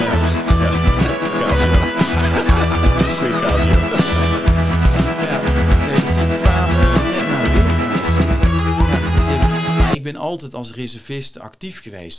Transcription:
0.00 0.50 E3 medium
0.00 1.25 G#3 medium
0.00 8.40 G#3 medium
0.00 8.40 B3 medium
0.00 0.74 B3 medium
0.00 0.25 E4 medium
0.00 8.40 E4 medium
0.00 0.22 B4 medium
0.00 0.47 B4 medium
0.13 0.32 E2 medium
0.25 0.99 E4 medium
0.49 0.70 E2 medium
0.49 2.48 E3 medium
0.49 8.41 B4 medium
0.49 0.99 D5 loud
0.49 kick loud
0.49 ride medium
0.74 0.84 E2 medium
0.74 1.50 B3 medium
0.74 ride medium
0.87 1.07 B1 medium
0.87 kick medium
0.99 1.75 E4 medium
0.99 1.51 C#5 medium
0.99 snare loud
0.99 ride medium
1.25 3.22 G#3 medium
1.25 ride medium
1.49 1.60 C#2 medium
1.49 2.00 B3 medium
1.49 2.20 B4 medium
1.49 ride medium
1.62 1.81 E2 medium
1.75 2.24 E4 medium
1.75 kick medium
1.75 ride medium
2.00 2.73 B3 medium
2.00 snare loud
2.00 ride medium
2.13 2.32 E2 medium
2.25 2.98 E4 medium
2.25 ride medium
2.49 2.69 E2 loud
2.49 4.46 E3 medium
2.49 2.99 D5 medium
2.49 kick loud
2.49 ride medium
2.73 2.84 E2 medium
2.73 3.47 B3 medium
2.73 ride medium
2.86 3.06 B1 medium
2.86 kick medium
2.98 3.73 E4 medium
2.98 3.48 E5 loud
2.98 snare loud
2.98 ride loud
3.13 snare soft
3.22 5.21 G#3 medium
3.22 ride medium
3.47 3.59 C#2 medium
3.47 3.98 B3 medium
3.47 3.99 E5 medium
3.47 ride loud
3.62 3.81 E2 medium
3.73 4.22 E4 medium
3.73 kick medium
3.73 ride medium
3.98 4.71 B3 medium
3.98 4.34 D5 medium
3.98 snare loud
3.98 ride medium
4.12 4.30 E2 medium
4.22 4.96 E4 medium
4.22 ride medium
4.46 4.67 E2 medium
4.46 6.44 E3 medium
4.46 kick loud
4.46 ride medium
4.71 4.82 E2 medium
4.71 5.46 B3 medium
4.71 ride medium
4.85 5.05 B1 medium
4.85 kick medium
4.97 5.71 E4 medium
4.97 snare loud
4.97 ride medium
5.22 7.19 G#3 medium
5.22 ride medium
5.47 5.57 C#2 loud
5.47 5.94 B3 medium
5.47 ride medium
5.61 5.79 E2 medium
5.71 6.20 E4 medium
5.71 kick medium
5.71 ride medium
5.95 6.68 B3 medium
5.95 snare loud
5.95 ride medium
6.09 6.28 E2 medium
6.21 6.93 E4 medium
6.21 ride medium
6.44 6.65 E2 loud
6.44 7.69 E3 medium
6.44 6.72 E5 loud
6.44 kick loud
6.44 ride medium
6.70 6.80 E2 medium
6.70 7.42 B3 medium
6.70 6.97 C#5 medium
6.70 ride medium
6.82 7.02 B1 medium
6.82 kick medium
6.94 7.67 E4 medium
6.94 7.20 D5 medium
6.94 snare loud
6.94 ride medium
7.19 8.44 G#3 medium
7.19 8.15 E5 medium
7.19 ride medium
7.43 7.56 C#2 medium
7.43 7.92 B3 medium
7.43 ride medium
7.57 7.76 E2 medium
7.57 kick medium
7.68 8.18 E4 medium
7.68 ride medium
7.93 8.43 B3 medium
7.93 snare medium
8.08 8.26 E2 medium
8.19 8.44 E4 medium
8.19 snare medium
8.31 floor tom medium
8.43 8.72 E2 medium
8.43 9.95 E3 medium
8.43 8.57 C#5 medium
8.43 kick loud
8.43 ride medium
8.59 8.81 G#4 medium
8.68 ride medium
8.80 9.00 E2 medium
8.80 9.05 B4 medium
8.80 kick medium
8.92 9.95 G#3 medium
8.92 snare loud
8.92 ride medium
9.07 9.35 E2 medium
9.07 9.42 G#4 medium
9.17 9.68 E4 medium
9.17 kick medium
9.17 ride medium
9.31 snare soft
9.42 9.62 E3 medium
9.42 9.95 G#4 medium
9.42 9.91 G#4 medium
9.42 kick medium
9.42 ride medium
9.67 9.87 E3 medium
9.67 9.95 E4 medium
9.67 ride medium
9.80 kick medium

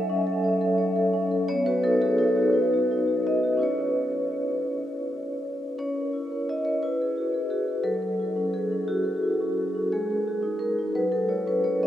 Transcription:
0.00 1.44 F#3 medium
0.00 0.27 A4 medium
0.00 0.44 C#5 medium
0.00 0.44 E5 loud
0.09 0.37 C#4 medium
0.27 0.54 A4 medium
0.44 0.72 C#5 medium
0.61 0.89 A4 medium
0.78 1.06 C#5 medium
0.96 1.24 A4 medium
1.13 1.42 C#4 medium
1.31 1.49 A4 medium
1.48 3.58 B3 medium
1.48 1.66 C#5 loud
1.66 1.94 F#4 medium
1.66 1.84 B4 medium
1.84 2.12 D#4 medium
1.84 2.01 A4 medium
2.01 2.29 F#4 medium
2.01 2.19 G#4 medium
2.18 2.47 D#4 medium
2.18 2.54 A4 medium
2.36 2.65 F#4 medium
2.53 2.82 D#4 soft
2.53 3.25 B4 medium
2.74 3.02 F#4 soft
2.91 3.19 D#4 soft
3.07 3.36 F#4 soft
3.27 3.55 D#4 soft
3.27 3.62 D#5 medium
3.43 3.62 F#4 soft
3.57 5.73 C#4 medium
3.57 5.74 E4 soft
3.61 5.75 B4 soft
3.61 4.72 C#5 medium
5.78 6.79 C#4 medium
5.78 6.48 C#5 medium
5.96 6.24 A#4 soft
6.13 6.41 E4 soft
6.32 6.59 A#4 soft
6.49 6.76 E4 soft
6.49 6.66 D#5 medium
6.65 6.83 A#4 soft
6.65 6.82 C#5 medium
6.83 7.83 E4 medium
6.83 7.52 B4 medium
7.02 7.28 G#4 soft
7.18 7.45 F#4 soft
7.34 7.49 G#4 soft
7.50 7.79 F#4 soft
7.50 7.67 G#4 medium
7.68 7.86 G#4 soft
7.84 9.89 F#3 medium
7.84 8.01 A4 medium
8.02 8.31 A4 soft
8.19 8.48 E4 soft
8.36 8.65 C#4 soft
8.53 8.89 G#4 medium
8.53 8.82 A4 soft
8.72 9.00 C#4 soft
8.88 9.17 E4 soft
8.88 9.93 F#4 medium
9.04 9.34 A4 soft
9.23 9.52 E4 soft
9.40 9.69 C#4 soft
9.57 9.86 A4 soft
9.75 9.93 C#4 soft
9.92 10.94 G#3 medium
9.92 10.62 G#4 medium
10.10 10.39 A#4 soft
10.28 10.56 F#4 soft
10.43 10.72 D#4 soft
10.59 10.96 A#4 medium
10.79 10.97 D#4 soft
10.95 11.87 F#3 medium
10.95 11.14 B4 medium
11.12 11.31 A4 medium
11.29 11.59 E4 soft
11.29 11.48 C#5 medium
11.47 11.76 C#4 soft
11.47 11.66 B4 medium
11.64 11.87 A4 soft
11.64 11.83 C#5 medium
11.83 11.87 C#4 soft
11.83 11.87 D#5 medium

